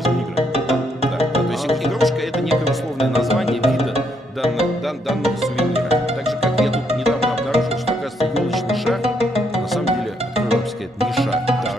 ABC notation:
X:1
M:3/4
L:1/16
Q:1/4=92
K:Ebdor
V:1 name="Harpsichord"
A3 =G F2 A2 A4 | B3 c d3 e f2 e2 | d4 c4 B c d e | [K:F#] f e d c ^B e d c =B c d e |
f8- f2 z2 | f2 e d c4 e f g e |]
V:2 name="Harpsichord" clef=bass
F,2 E, D, C,2 D, E, F,2 E, D, | E,2 F, E, D,2 C, B,, A,, B,, C, D, | D,3 E, F,3 =G, G,2 F,2 | [K:F#] D,3 F, G,3 A, B,2 A,2 |
F,2 D, E, F, G, A, B, A, G, F, E, | F,3 G, A,3 B, C2 B,2 |]